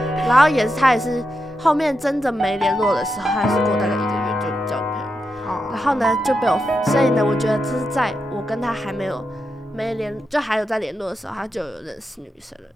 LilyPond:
\new Staff \with { instrumentName = "Grand piano" } { \time 4/4 \key cis \minor \tempo 4 = 70 << { r2 r8. fis''16 a''16 b''8 g''16~ | g''16 r2 r8. b''16 gis''16 fis''16 dis''16~ | dis''16 r2. r8. | } \\ { <dis dis' fis' g' b' cis''>2.~ <dis dis' fis' g' b' cis''>8 r8 | <gis, gis dis' fis' ais' b'>1 | <cis gis dis' e' b'>1 | } >> }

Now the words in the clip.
然后也是他也是后面真的没联络的时候，他还是过大概一个月就交女朋友。哦。然后呢就被我，所以呢，我觉得这是在我跟他还没有没联，就还有在联络的时候，他就有认识女生了。